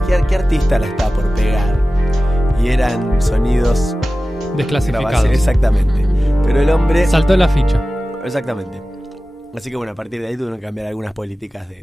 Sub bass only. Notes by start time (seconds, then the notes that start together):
0.07 F1
0.60 F1
0.99 D#1
1.36 F1
3.11 F1
3.64 F1
5.16 A1
5.54 G1